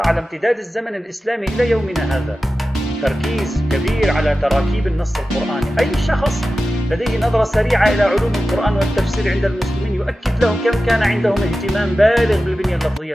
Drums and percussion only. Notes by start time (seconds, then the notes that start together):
0.04 cajon slap
1.47 cajon bass
1.79 cajon slap
1.96 cajon slap
2.11 cajon bass
2.43 cajon bass
2.60 cajon slap
2.75 cajon bass
3.07 cajon bass
3.24 cajon slap
3.38 cajon slap
3.71 cajon bass
3.88 cajon slap
4.03 cajon slap
4.35 cajon slap
4.51 cajon bass, cajon slap
4.66 cajon slap
4.99 cajon slap
5.15 cajon slap
5.31 cajon slap
5.62 cajon bass
5.79 cajon slap
5.94 cajon bass, cajon slap
6.26 cajon bass
6.43 cajon slap
6.58 cajon bass
6.90 cajon slap
7.06 cajon slap
7.22 cajon bass
7.54 cajon bass
7.70 cajon slap
7.86 cajon bass
8.18 cajon bass
8.34 cajon slap
8.49 cajon slap
8.81 cajon bass
8.98 cajon slap
9.13 cajon slap
9.45 cajon slap
9.62 cajon bass, cajon slap
9.77 cajon slap
10.09 cajon slap
10.26 cajon slap
10.41 cajon slap
10.73 cajon bass
10.90 cajon slap
11.04 cajon bass, cajon slap
11.37 cajon bass
11.53 cajon bass, cajon slap
11.69 cajon bass
12.01 cajon slap
12.17 cajon slap
12.32 cajon bass
12.64 cajon bass
12.81 cajon slap